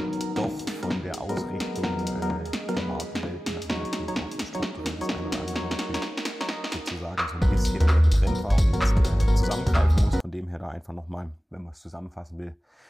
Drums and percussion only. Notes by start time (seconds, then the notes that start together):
0.13 closed hi-hat
0.21 cross-stick, open hi-hat
0.36 snare, closed hi-hat
0.44 kick
0.59 closed hi-hat
0.67 snare, open hi-hat
0.83 cross-stick, closed hi-hat
0.90 kick, snare
1.14 open hi-hat
1.29 closed hi-hat
1.37 kick, cross-stick
1.60 snare, open hi-hat
1.76 closed hi-hat
1.83 kick, snare
1.99 closed hi-hat
2.07 open hi-hat
2.22 closed hi-hat
2.30 kick
2.46 closed hi-hat
2.53 snare, open hi-hat
2.69 cross-stick, closed hi-hat
2.77 kick, snare
3.00 open hi-hat
3.15 snare, closed hi-hat
3.23 kick
3.46 snare, open hi-hat
3.62 open hi-hat
3.70 kick, snare
3.85 closed hi-hat
3.93 snare, open hi-hat
4.08 closed hi-hat
4.16 kick, snare
4.31 closed hi-hat
4.39 snare, open hi-hat
4.55 closed hi-hat
4.62 kick, snare
4.86 snare, open hi-hat
5.01 closed hi-hat
5.09 kick, snare
5.32 snare, open hi-hat
5.48 closed hi-hat
5.56 kick, snare
5.71 snare, closed hi-hat
5.79 snare, open hi-hat
5.94 snare, closed hi-hat
6.02 kick, snare
6.17 snare, closed hi-hat
6.25 snare, open hi-hat
6.41 snare, closed hi-hat
6.49 kick, snare
6.64 snare
6.72 snare, open hi-hat
6.87 snare, closed hi-hat
7.18 clap
7.42 kick, tambourine
7.57 closed hi-hat
7.65 open hi-hat, tambourine
7.80 cross-stick, closed hi-hat, tambourine
7.88 clap, tambourine
8.04 tambourine
8.12 open hi-hat, tambourine
8.27 closed hi-hat, tambourine
8.35 tambourine
8.50 closed hi-hat, tambourine
8.58 kick, open hi-hat, tambourine
8.74 closed hi-hat, tambourine
8.81 clap, tambourine
8.97 kick, closed hi-hat
9.05 cross-stick, open hi-hat, tambourine
9.20 closed hi-hat, tambourine
9.28 tambourine
9.43 closed hi-hat
9.51 open hi-hat, tambourine
9.66 kick, cross-stick, closed hi-hat, tambourine
9.74 clap, tambourine
9.90 tambourine
9.98 kick, open hi-hat, tambourine
10.13 closed hi-hat, tambourine, high conga